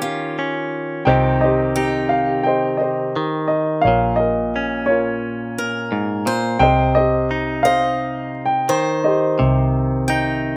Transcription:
Already playing: clean electric guitar D#3 C#4 G4, steel-string acoustic guitar D#4
0.02 steel-string acoustic guitar F4
0.39 clean electric guitar C#4
1.05 fingered electric bass C2, clean electric guitar C3 D#3 C4, grand piano C5 D#5 G5
1.09 clean electric guitar D#4 G4
1.41 grand piano G4 C5 D#5
1.76 clean electric guitar D#4, steel-string acoustic guitar G4
2.09 grand piano F5
2.43 grand piano C5 D#5 G5
2.77 grand piano G4 D#5
2.81 grand piano C5
3.16 clean electric guitar D#3
3.48 grand piano D#5
3.81 fingered electric bass A#1, grand piano A#4 C#5 F5
3.87 clean electric guitar A#2
4.16 grand piano A#4 D#5
4.56 clean electric guitar C#4
4.86 grand piano F4 A#4 C#5
5.58 steel-string acoustic guitar A#4
5.92 clean electric guitar G#2
6.26 clean electric guitar A#2, steel-string acoustic guitar C5
6.59 fingered electric bass C2, clean electric guitar C3, grand piano C5 D#5 G5
6.95 grand piano G4 C5 D#5
7.31 clean electric guitar D#4
7.63 grand piano C5 F5, steel-string acoustic guitar D#5
8.46 grand piano G5
8.69 clean electric guitar D#3, steel-string acoustic guitar C5
9.04 grand piano G4 C5 D#5
9.39 fingered electric bass C2, clean electric guitar C3
10.08 clean electric guitar D#4, steel-string acoustic guitar G5

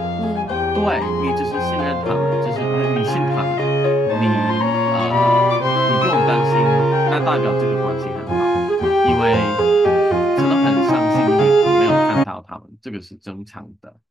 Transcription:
Already playing: cello F2, violin F5
0.23 violin G#4
0.36 violin G#5
0.49 cello E2, viola G4, violin C5 G5
0.75 violin C5
0.89 violin A#5
1.01 cello F2, viola G#4, violin G#4 C6
1.27 violin G#4 G#5
1.53 cello F2, violin G#4 G5, viola C5
1.79 violin G#4 F5
2.05 cello C#3, violin F4 C#5, viola A#4
2.32 violin F4
2.45 violin F5
2.56 cello C3, viola G#4, violin G#4 D#5
2.84 violin G#4
2.96 violin G5
3.07 cello C#3, viola F4, violin F4 G#5
3.32 violin F4 F5
3.58 cello C#3, violin F4 D#5, viola G#4
3.84 violin F4 C#5
4.10 cello A2, violin D#4 A5, viola C5
4.22 violin F4
4.35 violin D#4
4.48 violin F4 C6
4.61 cello A#2, violin C#4 A#5, viola C#5
4.74 violin F4
4.87 violin C#4
4.99 violin F4 C#6
5.11 cello B2, violin G4 B5, viola D5
5.26 violin F4
5.37 violin G4
5.50 violin F4 D6
5.62 cello C3, violin G4 C6, viola C5
5.75 violin E4
5.89 violin G4
6.01 violin E4 E6
6.13 cello C#3, violin G#4 G#5, viola A#4
6.27 violin F4
6.40 violin G#4
6.52 violin F4 A#5
6.66 violin G#4 G#5
6.79 violin F4
6.92 violin G#4 G5
7.06 violin F4 F5
7.19 cello C3, viola G#4, violin G#4 C5
7.33 violin F4
7.47 violin G#4
7.60 violin F4
7.75 violin G4
7.88 violin E4
8.02 violin G4
8.15 violin E4
8.29 cello F2, viola F4, violin G#5
8.54 cello F2, violin G#5
8.69 viola G#4
8.81 cello E2, viola G4, violin G5 C6
9.08 cello E2, violin C6
9.22 viola A#4
9.33 cello F2, viola C5, violin F5 G#5
9.58 cello F2, viola G#4, violin G#5
9.85 cello F2, viola G4, violin D#5 G#5
10.11 cello F2, viola F4, violin G#5
10.37 cello C#3, viola C#4, violin F5 G#5
10.63 cello C#3, violin G#5
10.76 viola F4
10.88 cello C3, viola D#4, violin G5 G#5
11.14 cello C3, violin G#5
11.27 viola G4
11.38 cello C#3, viola G#4, violin F5
11.64 cello C#3, viola F4, violin F5
11.89 cello C#3, viola D#4, violin D#5 F5
12.15 cello C#3, viola C#4, violin F5

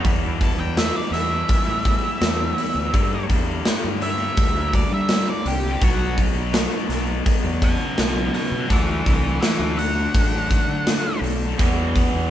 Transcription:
0.04 distorted electric guitar E2 B2, fingered electric bass E2, clean electric guitar E3 G3 B3 E4, kick, open hi-hat
0.22 clean electric guitar G3 B3 E4
0.39 clean electric guitar E3 G3 B3 E4, lead electric guitar A5, kick, open hi-hat
0.58 fingered electric bass E2, clean electric guitar G3 B3 E4, lead electric guitar G5
0.77 clean electric guitar E3 G3 B3 E4, lead electric guitar E5, snare, open hi-hat
0.96 lead electric guitar D5
1.11 fingered electric bass E2, clean electric guitar E3 G3 B3 E4, lead electric guitar E5, snare, open hi-hat
1.30 clean electric guitar G3 B3 E4
1.49 kick, open hi-hat
1.67 fingered electric bass A2, clean electric guitar G3 B3 E4
1.84 clean electric guitar E3 G3 B3 E4, kick, open hi-hat
2.02 clean electric guitar G3 B3 E4
2.20 fingered electric bass E2, clean electric guitar E3 G3 B3 E4, snare, open hi-hat
2.56 clean electric guitar E3 G3 B3 E4, open hi-hat
2.75 fingered electric bass D2
2.93 clean electric guitar G2 D3 G3 A#3 D4, fingered electric bass G2, kick, open hi-hat
3.12 clean electric guitar G3 A#3 D4
3.29 fingered electric bass E2, clean electric guitar D3 G3 A#3 D4, kick, open hi-hat
3.48 clean electric guitar G3 A#3 D4
3.65 clean electric guitar G2 D3 G3 A#3 D4, snare, open hi-hat
3.84 fingered electric bass G2
4.01 clean electric guitar D3 G3 A#3 D4, lead electric guitar E5, open hi-hat
4.19 clean electric guitar G3 A#3 D4
4.37 fingered electric bass D2, kick, open hi-hat
4.54 clean electric guitar G3 A#3 D4
4.73 clean electric guitar D3 G3 A#3 D4, lead electric guitar D5, kick, open hi-hat
4.91 fingered electric bass G3, clean electric guitar G3 A#3 D4, lead electric guitar E5
5.08 clean electric guitar G2 D3 G3 A#3 D4, snare, open hi-hat
5.30 lead electric guitar D5
5.45 fingered electric bass C2, clean electric guitar D3 G3 A#3 D4, lead electric guitar G4, open hi-hat
5.80 fingered electric bass B1, clean electric guitar B2 F#3 B3 D4, kick, open hi-hat
5.84 lead electric guitar F#4
5.99 clean electric guitar F#3 B3 D4
6.16 clean electric guitar B2 F#3 B3 D4, kick, open hi-hat
6.34 fingered electric bass B1, clean electric guitar F#3 B3 D4
6.51 clean electric guitar B2 F#3 B3 D4, snare, open hi-hat
6.88 fingered electric bass B1, clean electric guitar B2 F#3 B3 D4, snare, open hi-hat
7.07 clean electric guitar F#3 B3 D4
7.26 kick, open hi-hat
7.43 fingered electric bass E2, clean electric guitar F#3 B3 D4
7.62 clean electric guitar B2 F#3 B3 D4, lead electric guitar F#5 A5, kick, open hi-hat
7.79 clean electric guitar F#3 B3 D4
7.97 fingered electric bass B1, clean electric guitar B2 F#3 B3 D4, lead electric guitar F#5, snare, open hi-hat
8.01 lead electric guitar A5
8.34 clean electric guitar B2 F#3 B3 D4, lead electric guitar F#5 A5, open hi-hat
8.51 fingered electric bass B2
8.68 fingered electric bass D2, clean electric guitar D3 F#3 A3 D4, lead electric guitar B4, kick, open hi-hat
8.73 lead electric guitar E5
8.87 clean electric guitar F#3 A3 D4
9.05 fingered electric bass C2, clean electric guitar D3 F#3 A3 D4, lead electric guitar B4 E5, kick, open hi-hat
9.23 clean electric guitar F#3 A3 D4
9.41 clean electric guitar D3 F#3 A3 D4, lead electric guitar B4 E5, snare, open hi-hat
9.59 fingered electric bass D2
9.78 clean electric guitar D3 F#3 A3 D4, lead electric guitar F#5, open hi-hat
9.95 clean electric guitar F#3 A3 D4
10.14 fingered electric bass A1, kick, open hi-hat
10.32 clean electric guitar F#3 A3 D4
10.50 clean electric guitar D3 F#3 A3 D4, kick, open hi-hat
10.67 fingered electric bass D3, clean electric guitar F#3 A3 D4
10.87 clean electric guitar D3 F#3 A3 D4, snare, open hi-hat
11.21 fingered electric bass B1, clean electric guitar D3 F#3 A3 D4, open hi-hat
11.58 distorted electric guitar E2 B2 E3, fingered electric bass E2, kick, open hi-hat
11.96 kick, open hi-hat
12.13 fingered electric bass E2

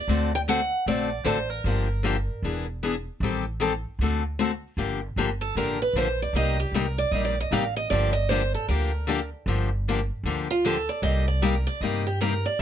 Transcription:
Already playing: steel-string acoustic guitar D5
0.08 upright bass D2, steel-string acoustic guitar D3 A3 C4 F#4 A4
0.35 steel-string acoustic guitar G5
0.48 steel-string acoustic guitar D3 A3 C4 F#4 A4 F#5
0.86 upright bass A#1, steel-string acoustic guitar D3 A3 C4 F#4 A4 D5
1.24 upright bass A1, steel-string acoustic guitar D3 A3 C4 F#4 A4 C5
1.50 steel-string acoustic guitar A#4
1.64 upright bass G1, steel-string acoustic guitar D3 F3 A#3 D4 G4
2.03 steel-string acoustic guitar D3 F3 A#3 D4 G4
2.42 upright bass E1, steel-string acoustic guitar E3 B3 D4 G#4
2.83 steel-string acoustic guitar E3 B3 D4 G#4
3.20 upright bass A1, steel-string acoustic guitar D#3 G3 C4 G4 A4
3.60 steel-string acoustic guitar D#3 G3 C4 G4 A4
3.99 upright bass D2, steel-string acoustic guitar D3 A3 C4 F#4
4.03 steel-string acoustic guitar A4
4.39 steel-string acoustic guitar D3 A3 C4 F#4 A4
4.77 upright bass G1, steel-string acoustic guitar D3 F3 A#3 D4 G4
5.16 upright bass G1, steel-string acoustic guitar D3 F3 A#3 D4 G4
5.41 steel-string acoustic guitar A4
5.55 upright bass A1, steel-string acoustic guitar D3 F3 A#3 D4 G4 A#4
5.82 steel-string acoustic guitar B4
5.93 upright bass A#1, steel-string acoustic guitar D3 F3 A#3 D4 G4
5.97 steel-string acoustic guitar C5
6.22 steel-string acoustic guitar D5
6.33 upright bass C2, steel-string acoustic guitar C3 G3 A#3 D#4 G4 D#5
6.60 steel-string acoustic guitar G4
6.72 upright bass C2, steel-string acoustic guitar C3 G3 A#3 D#4 G4 A#4
6.98 steel-string acoustic guitar D5
7.12 upright bass A#1, steel-string acoustic guitar C3 G3 A#3 D#4 G4 D#5
7.25 steel-string acoustic guitar D5
7.40 steel-string acoustic guitar D#5
7.51 upright bass A1, steel-string acoustic guitar C3 G3 A#3 D#4 G4 F5
7.76 steel-string acoustic guitar D#5
7.90 upright bass G1, steel-string acoustic guitar D3 F3 A#3 D4 G4 D5
8.13 steel-string acoustic guitar D#5
8.29 steel-string acoustic guitar D3 F3 A#3 D4 G4 C5
8.55 steel-string acoustic guitar A4
8.68 upright bass D2, steel-string acoustic guitar D3 F3 A#3 D4 G4 A#4
9.07 steel-string acoustic guitar D3 F3 A#3 D4 G4
9.46 upright bass G1, steel-string acoustic guitar D3 F3 A#3 D4 G4
9.88 steel-string acoustic guitar D3 F3 A#3 D4 G4
10.23 upright bass D2, steel-string acoustic guitar D3 F3 A#3 D4 G4
10.51 steel-string acoustic guitar F4
10.65 steel-string acoustic guitar D3 F3 A#3 D4 G4 A4
10.89 steel-string acoustic guitar D5
11.02 upright bass C2, steel-string acoustic guitar C3 G3 A#3 D#4 G4 D#5
11.28 steel-string acoustic guitar D5
11.42 steel-string acoustic guitar C3 G3 A#3 D#4 G4 A#4
11.67 steel-string acoustic guitar D5
11.81 upright bass G2, steel-string acoustic guitar C3 G3 A#3 D#4 G4 D#5
12.07 steel-string acoustic guitar G4
12.21 steel-string acoustic guitar C3 G3 A#3 D#4 G4 A#4
12.46 steel-string acoustic guitar D5

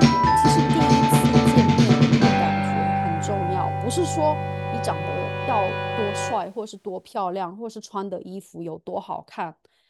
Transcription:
0.01 glockenspiel B6, snare, closed hi-hat, tambourine
0.05 vibraphone B5
0.11 upright piano G4 B4 D5 E5
0.23 fingered electric bass E2, vibraphone A5, glockenspiel A6, kick, snare, closed hi-hat
0.33 fingered electric bass D#2
0.44 fingered electric bass D2, upright piano D3 A4 B4 D5 F#5, kick, snare, tambourine
0.57 snare
0.68 snare
0.78 fingered electric bass E2, upright piano A4 B4 D5 F#5, snare
0.89 snare, tambourine
1.01 snare
1.10 fingered electric bass D2, upright piano A4 B4 D5 F#5, snare
1.21 fingered electric bass E2, snare
1.33 upright piano A4 B4 D5 F#5, snare, tambourine
1.46 snare
1.54 fingered electric bass F#2, snare
1.68 snare
1.77 fingered electric bass B2, snare, tambourine
1.88 upright piano A4 B4 D5 F#5, snare
1.99 fingered electric bass A1, snare
2.10 fingered electric bass G#1, snare
2.19 fingered electric bass G1, upright piano G2 G3 B4 D5, horn section F#3 G3 B4, vibraphone G5, glockenspiel G6, snare, tambourine, crash
2.23 upright piano G5

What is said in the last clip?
其实第一次见面的那个感觉很重要，不是说你长得要多帅，或是多漂亮，或是穿的衣服有多好看，